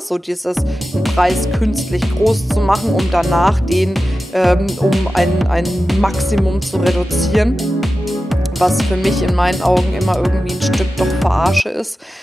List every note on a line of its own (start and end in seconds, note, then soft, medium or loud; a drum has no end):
0.56 0.66 B1 medium
0.56 0.70 D3 medium
0.56 0.70 A3 medium
0.56 0.71 B3 medium
0.56 0.71 C#4 medium
0.56 0.70 D4 loud
0.56 0.71 F#4 medium
0.56 0.70 A4 medium
0.56 0.71 C#5 loud
0.56 kick loud
0.70 tambourine soft
0.70 high conga medium
0.80 muted clean electric guitar stroke soft
0.80 open hi-hat loud
0.80 low conga medium
0.93 1.02 G#2 medium
0.93 1.06 D3 medium
0.93 1.06 A3 medium
0.93 1.06 B3 medium
0.93 1.06 C#4 medium
0.93 1.11 D4 medium
0.93 1.07 F#4 medium
0.93 1.12 A4 medium
0.93 1.12 C#5 medium
0.93 tambourine medium
1.05 kick medium
1.05 snare loud
1.18 tambourine soft
1.29 1.38 B1 medium
1.29 1.43 D3 medium
1.29 1.43 A3 medium
1.29 1.43 B3 medium
1.29 1.43 C#4 medium
1.29 1.54 D4 medium
1.29 1.43 F#4 loud
1.29 1.54 A4 medium
1.29 1.55 C#5 medium
1.29 snare medium
1.29 open hi-hat medium
1.42 1.50 B1 medium
1.54 kick loud
1.66 1.79 D3 medium
1.66 1.79 A3 medium
1.66 1.79 B3 medium
1.66 1.79 C#4 medium
1.66 1.79 E4 medium
1.77 muted clean electric guitar stroke loud
1.77 open hi-hat loud
1.77 low conga medium
1.90 1.99 B1 medium
1.90 muted clean electric guitar stroke soft
1.90 tambourine medium
2.01 2.23 D3 medium
2.01 2.23 A3 medium
2.01 2.23 B3 medium
2.01 2.23 C#4 medium
2.01 2.23 F#4 medium
2.01 muted clean electric guitar stroke medium
2.01 kick loud
2.01 snare loud
2.14 muted clean electric guitar stroke soft
2.14 tambourine soft
2.14 high conga medium
2.26 2.35 G#2 medium
2.26 muted clean electric guitar stroke soft
2.26 open hi-hat medium
2.26 low conga medium
2.38 2.69 B1 medium
2.38 tambourine medium
2.50 2.64 D3 medium
2.50 2.64 A3 medium
2.50 2.64 B3 medium
2.50 2.64 C#4 medium
2.50 2.63 D4 loud
2.50 2.64 F#4 loud
2.50 2.63 A4 medium
2.50 2.64 D5 loud
2.50 kick loud
2.63 tambourine soft
2.63 high conga medium
2.74 muted clean electric guitar stroke soft
2.74 open hi-hat loud
2.74 low conga medium
2.87 2.95 G#2 medium
2.87 3.00 D3 medium
2.87 3.00 A3 medium
2.87 3.00 B3 medium
2.87 3.00 C#4 medium
2.87 3.05 D4 medium
2.87 3.00 F#4 medium
2.87 3.06 A4 medium
2.87 3.06 C#5 medium
2.87 tambourine medium
2.99 kick loud
2.99 snare loud
3.12 tambourine soft
3.23 3.32 B1 medium
3.23 3.37 D3 medium
3.23 3.37 A3 medium
3.23 3.37 B3 medium
3.23 3.37 C#4 medium
3.23 3.47 D4 medium
3.23 3.37 F#4 loud
3.23 3.48 A4 medium
3.23 3.48 C#5 medium
3.23 open hi-hat medium
3.35 3.44 B1 medium
3.35 tambourine medium
3.47 3.59 A2 medium
3.47 kick loud
3.60 3.72 D3 medium
3.60 3.73 A3 medium
3.60 3.73 B3 medium
3.60 3.73 C#4 medium
3.60 3.73 E4 medium
3.60 muted fingered electric bass stroke soft
3.71 3.84 F#2 medium
3.71 muted clean electric guitar stroke loud
3.71 open hi-hat loud
3.84 muted clean electric guitar stroke soft
3.84 muted fingered electric bass stroke soft
3.84 tambourine medium
3.95 4.04 B2 medium
3.95 4.16 D3 medium
3.95 4.17 A3 medium
3.95 4.17 B3 medium
3.95 4.17 C#4 medium
3.95 4.17 F#4 medium
3.95 muted clean electric guitar stroke medium
3.95 kick loud
3.95 snare loud
4.08 4.16 B1 medium
4.08 muted clean electric guitar stroke soft
4.08 tambourine soft
4.08 high conga medium
4.20 muted clean electric guitar stroke soft
4.20 open hi-hat medium
4.33 tambourine medium
4.44 4.53 E2 medium
4.44 4.58 E3 medium
4.44 4.58 G#3 medium
4.44 4.58 B3 medium
4.44 4.58 D4 medium
4.44 4.57 F#4 loud
4.44 4.58 F#4 loud
4.44 4.58 G#4 loud
4.44 4.58 D5 loud
4.44 kick loud
4.56 tambourine soft
4.56 high conga medium
4.68 muted clean electric guitar stroke soft
4.68 open hi-hat loud
4.68 low conga medium
4.81 4.89 C#3 medium
4.81 4.93 E3 medium
4.81 4.94 G#3 medium
4.81 4.94 B3 medium
4.81 4.94 D4 medium
4.81 4.99 F#4 medium
4.81 4.94 F#4 medium
4.81 4.99 G#4 medium
4.81 5.00 D5 medium
4.81 tambourine medium
4.93 kick medium
4.93 snare loud
5.16 5.25 E2 loud
5.16 5.30 E3 medium
5.16 5.30 G#3 medium
5.16 5.30 B3 medium
5.16 5.30 D4 medium
5.16 5.41 F#4 medium
5.16 5.31 F#4 loud
5.16 5.41 G#4 medium
5.16 5.42 D5 medium
5.16 snare medium
5.16 open hi-hat medium
5.29 5.37 E2 loud
5.41 kick loud
5.53 5.66 E3 medium
5.53 5.66 G#3 medium
5.53 5.66 B3 medium
5.53 5.66 D4 medium
5.53 5.67 E4 medium
5.65 muted clean electric guitar stroke loud
5.65 open hi-hat loud
5.65 low conga medium
5.78 5.86 E2 medium
5.78 muted clean electric guitar stroke soft
5.78 tambourine medium
5.89 6.10 E3 medium
5.89 6.10 G#3 medium
5.89 6.10 B3 medium
5.89 6.10 D4 medium
5.89 6.10 F#4 medium
5.89 muted clean electric guitar stroke medium
5.89 kick loud
5.89 snare loud
6.02 muted clean electric guitar stroke soft
6.02 tambourine soft
6.02 high conga medium
6.13 6.22 C#2 medium
6.13 6.53 E4 medium
6.13 6.53 B4 medium
6.13 6.54 C#5 medium
6.13 open hi-hat medium
6.13 low conga medium
6.26 6.56 C#2 medium
6.26 tambourine medium
6.37 6.51 E3 medium
6.37 6.51 G#3 medium
6.37 6.51 B3 medium
6.37 6.51 C#4 medium
6.37 6.51 G#4 loud
6.37 kick loud
6.50 tambourine soft
6.50 high conga medium
6.61 muted clean electric guitar stroke soft
6.61 open hi-hat loud
6.61 low conga medium
6.74 6.83 G#2 medium
6.74 6.87 E3 medium
6.74 6.87 G#3 medium
6.74 6.87 B3 medium
6.74 6.87 C#4 medium
6.74 6.92 E4 medium
6.74 6.87 G#4 medium
6.74 6.93 B4 medium
6.74 6.93 C#5 medium
6.74 tambourine medium
6.86 kick loud
6.86 snare loud
6.99 tambourine soft
7.10 7.19 C#2 medium
7.10 7.24 E3 medium
7.10 7.24 G#3 medium
7.10 7.24 B3 medium
7.10 7.24 C#4 medium
7.10 7.34 E4 medium
7.10 7.24 G#4 loud
7.10 7.35 B4 medium
7.10 7.35 C#5 medium
7.10 open hi-hat medium
7.23 7.31 C#2 loud
7.23 tambourine medium
7.35 7.43 B1 medium
7.35 kick loud
7.47 7.57 E3 medium
7.47 7.57 G#3 medium
7.47 7.57 B3 medium
7.47 7.57 C#4 medium
7.47 7.57 F#4 medium
7.47 tambourine soft
7.58 7.80 E3 medium
7.58 7.80 G#3 medium
7.58 7.80 B3 medium
7.58 7.80 C#4 medium
7.58 7.80 G#4 medium
7.58 muted clean electric guitar stroke loud
7.58 open hi-hat loud
7.70 muted clean electric guitar stroke soft
7.70 tambourine medium
7.82 muted clean electric guitar stroke medium
7.82 kick loud
7.82 snare loud
7.94 8.29 E3 medium
7.94 8.29 G#3 medium
7.94 8.29 B3 medium
7.94 8.29 C#4 medium
7.94 8.29 G#4 medium
7.94 muted clean electric guitar stroke soft
7.94 tambourine soft
7.94 high conga medium
8.06 muted clean electric guitar stroke soft
8.06 open hi-hat medium
8.20 tambourine medium
8.30 8.40 B1 medium
8.30 8.45 D3 medium
8.30 8.45 A3 medium
8.30 8.45 B3 medium
8.30 8.45 C#4 medium
8.30 8.44 D4 loud
8.30 8.45 F#4 loud
8.30 8.44 A4 medium
8.30 8.45 C#5 loud
8.30 kick loud
8.30 closed hi-hat medium
8.44 tambourine soft
8.44 high conga medium
8.54 muted clean electric guitar stroke soft
8.54 open hi-hat loud
8.54 low conga medium
8.67 8.76 G#2 medium
8.67 8.81 D3 medium
8.67 8.81 A3 medium
8.67 8.81 B3 medium
8.67 8.81 C#4 medium
8.67 8.85 D4 medium
8.67 8.81 F#4 medium
8.67 8.86 A4 medium
8.67 8.86 C#5 medium
8.67 closed hi-hat soft
8.67 tambourine medium
8.80 kick loud
8.80 snare loud
8.80 closed hi-hat medium
8.93 tambourine soft
9.03 9.13 B1 loud
9.03 9.18 D3 medium
9.03 9.18 A3 medium
9.03 9.18 B3 medium
9.03 9.18 C#4 medium
9.03 9.28 D4 medium
9.03 9.18 F#4 loud
9.03 9.28 A4 medium
9.03 9.29 C#5 medium
9.03 snare medium
9.03 open hi-hat medium
9.17 9.24 B1 medium
9.17 closed hi-hat soft
9.17 tambourine medium
9.28 kick loud
9.28 closed hi-hat medium
9.41 9.53 D3 medium
9.41 9.53 A3 medium
9.41 9.54 B3 medium
9.41 9.54 C#4 medium
9.41 9.54 E4 medium
9.41 tambourine soft
9.51 muted clean electric guitar stroke loud
9.51 open hi-hat loud
9.51 low conga medium
9.64 9.73 B1 medium
9.64 muted clean electric guitar stroke soft
9.64 closed hi-hat medium
9.64 tambourine medium
9.75 9.98 D3 medium
9.75 9.98 A3 medium
9.75 9.98 B3 medium
9.75 9.98 C#4 medium
9.75 9.98 F#4 medium
9.75 muted clean electric guitar stroke medium
9.75 kick loud
9.75 snare loud
9.75 closed hi-hat soft
9.88 muted clean electric guitar stroke soft
9.88 tambourine soft
9.88 high conga medium
10.00 10.09 G#2 medium
10.00 muted clean electric guitar stroke soft
10.00 open hi-hat medium
10.00 low conga medium
10.13 10.43 B1 medium
10.13 closed hi-hat soft
10.13 tambourine medium
10.23 10.38 D3 medium
10.23 10.38 A3 medium
10.23 10.39 B3 medium
10.23 10.39 C#4 medium
10.23 10.37 D4 loud
10.23 10.39 F#4 loud
10.23 10.37 A4 loud
10.23 10.38 C#5 loud
10.23 kick loud
10.23 closed hi-hat medium
10.38 tambourine soft
10.38 high conga medium
10.48 muted clean electric guitar stroke soft
10.48 open hi-hat loud
10.48 low conga medium
10.60 10.70 G#2 medium
10.60 10.74 D3 medium
10.60 10.74 A3 medium
10.60 10.74 B3 medium
10.60 10.74 C#4 medium
10.60 10.79 D4 medium
10.60 10.74 F#4 medium
10.60 10.80 A4 medium
10.60 10.80 C#5 medium
10.60 closed hi-hat soft
10.60 tambourine medium
10.73 kick medium
10.73 snare loud
10.73 closed hi-hat medium
10.97 11.06 B1 loud
10.97 11.11 D3 loud
10.97 11.11 A3 medium
10.97 11.11 B3 medium
10.97 11.11 C#4 medium
10.97 11.21 D4 medium
10.97 11.11 F#4 loud
10.97 11.22 A4 medium
10.97 11.22 C#5 medium
10.97 open hi-hat medium
11.10 11.18 B1 loud
11.10 closed hi-hat medium
11.10 tambourine medium
11.22 11.34 A2 medium
11.22 kick loud
11.22 closed hi-hat medium
11.34 11.47 D3 medium
11.34 11.47 A3 medium
11.34 11.47 B3 medium
11.34 11.47 C#4 medium
11.34 11.47 E4 medium
11.34 muted fingered electric bass stroke soft
11.34 tambourine soft
11.45 11.58 F#2 medium
11.45 11.60 D5 medium
11.45 muted clean electric guitar stroke loud
11.45 open hi-hat medium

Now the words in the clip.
So dieses, einen Preis künstlich groß zu machen, um danach den, ähm, um ein, ein Maximum zu reduzieren was für mich in meinen Augen immer irgendwie ein Stück doch Verarsche ist,